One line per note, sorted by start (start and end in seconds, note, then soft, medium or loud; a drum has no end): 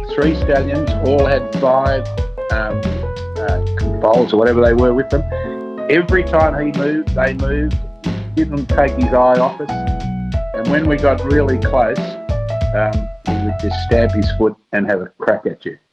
0.00 0.10 G#4 medium
0.09 0.22 A4 medium
0.22 0.49 C#2 medium
0.22 0.84 F3 medium
0.22 0.84 B3 soft
0.22 0.85 D4 medium
0.22 0.40 C#5 medium
0.22 snare loud
0.22 closed hi-hat medium
0.42 0.75 C#5 medium
0.42 kick medium
0.55 0.82 F1 medium
0.55 snare soft
0.55 closed hi-hat medium
0.74 0.86 D5 loud
0.74 closed hi-hat soft
0.87 1.31 F#1 medium
0.87 1.81 G#3 medium
0.87 1.81 A3 medium
0.87 1.82 E4 medium
0.87 1.21 E5 loud
0.87 kick loud
0.87 closed hi-hat medium
1.05 closed hi-hat soft
1.18 1.87 C#5 loud
1.18 kick medium
1.18 closed hi-hat medium
1.52 snare loud
1.52 closed hi-hat medium
1.85 2.13 G#1 medium
1.85 2.18 D5 medium
1.85 kick medium
1.85 closed hi-hat medium
2.05 closed hi-hat medium
2.17 2.22 B4 medium
2.17 kick medium
2.17 closed hi-hat medium
2.38 2.71 C5 medium
2.50 kick medium
2.50 closed hi-hat medium
2.70 2.81 G#1 medium
2.70 3.00 C#5 medium
2.83 3.10 E1 medium
2.83 snare loud
2.83 closed hi-hat medium
3.03 3.36 B4 medium
3.16 3.43 F1 medium
3.16 closed hi-hat medium
3.35 4.29 A4 medium
3.35 closed hi-hat medium
3.48 3.92 F#1 medium
3.48 kick loud
3.48 closed hi-hat medium
3.66 closed hi-hat soft
3.79 5.40 A3 soft
3.79 5.40 E4 medium
3.79 5.40 G#4 medium
3.79 kick medium
3.79 closed hi-hat medium
4.13 snare loud
4.13 closed hi-hat medium
4.46 4.73 E1 medium
4.46 closed hi-hat medium
4.66 kick medium
4.66 closed hi-hat soft
4.79 5.33 E5 medium
4.79 kick medium
4.79 closed hi-hat medium
4.99 muted upright bass stroke soft
5.11 5.39 E1 medium
5.11 kick medium
5.11 closed hi-hat medium
5.32 5.78 C5 medium
5.43 5.90 A3 medium
5.43 5.90 C4 soft
5.43 5.90 F#4 medium
5.78 6.11 D#5 medium
6.09 6.53 C#2 medium
6.09 8.66 G#3 soft
6.09 8.66 B3 soft
6.09 8.66 E4 medium
6.09 6.44 C#5 medium
6.09 kick loud
6.09 closed hi-hat medium
6.27 closed hi-hat soft
6.40 8.01 E5 medium
6.40 kick medium
6.40 closed hi-hat medium
6.74 snare loud
6.74 closed hi-hat medium
7.07 7.34 B1 medium
7.07 kick medium
7.07 closed hi-hat medium
7.27 closed hi-hat medium
7.39 7.67 B1 loud
7.39 kick medium
7.39 closed hi-hat medium
7.71 kick medium
7.71 closed hi-hat medium
8.04 8.32 G#1 medium
8.04 snare loud
8.04 closed hi-hat medium
8.37 8.65 C2 medium
8.37 closed hi-hat medium
8.57 closed hi-hat medium
8.69 9.13 C#2 medium
8.69 9.16 G#3 medium
8.69 9.16 B3 soft
8.69 9.16 E4 medium
8.69 9.04 C#5 medium
8.69 kick loud
8.69 closed hi-hat medium
8.88 closed hi-hat soft
9.01 9.70 G#5 loud
9.01 kick medium
9.01 closed hi-hat medium
9.35 snare loud
9.35 closed hi-hat medium
9.68 9.95 B1 medium
9.68 9.97 G#3 soft
9.68 9.97 B3 soft
9.68 9.97 E4 medium
9.68 10.35 F#5 loud
9.68 closed hi-hat medium
9.87 kick medium
9.87 closed hi-hat medium
10.00 10.28 B1 medium
10.00 closed hi-hat medium
10.32 10.54 E5 medium
10.32 kick medium
10.32 closed hi-hat medium
10.54 10.84 C#5 medium
10.65 10.93 C#2 loud
10.65 11.11 F3 medium
10.65 11.12 B3 soft
10.65 11.12 D4 medium
10.65 snare loud
10.65 closed hi-hat medium
10.85 11.19 D5 medium
10.85 kick medium
10.98 11.26 F1 medium
10.98 snare soft
10.98 closed hi-hat medium
11.18 11.32 B4 medium
11.18 closed hi-hat medium
11.30 11.74 F#1 loud
11.30 12.25 A3 soft
11.30 12.25 E4 medium
11.30 12.24 G#4 medium
11.30 11.65 A4 medium
11.30 kick loud
11.30 closed hi-hat medium
11.49 closed hi-hat medium
11.62 11.84 C#5 medium
11.62 kick medium
11.62 closed hi-hat medium
11.85 11.97 D5 medium
11.96 12.28 E5 medium
11.96 snare loud
11.96 closed hi-hat medium
12.29 12.56 A1 medium
12.29 12.50 D5 medium
12.29 kick medium
12.29 closed hi-hat medium
12.49 13.10 E5 loud
12.49 closed hi-hat medium
12.61 12.89 A1 medium
12.61 kick medium
12.61 closed hi-hat medium
12.93 kick medium
12.93 closed hi-hat medium
13.26 13.54 F#1 medium
13.26 13.49 F#5 medium
13.26 snare loud
13.26 closed hi-hat medium
13.49 13.71 E5 medium
13.59 13.87 F1 medium
13.59 closed hi-hat medium
13.71 13.93 F#5 medium
13.79 closed hi-hat medium
13.91 14.35 F#1 loud
13.91 14.42 E5 medium
13.91 kick loud
13.91 closed hi-hat loud
14.09 closed hi-hat medium
14.22 kick loud
14.22 closed hi-hat medium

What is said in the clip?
Three stallions, all had five um, uh, foals or whatever they were with them. Every time he moved, they moved. He didn't take his eye off us. And when we got really close, um, he would just stamp his foot and have a crack at you.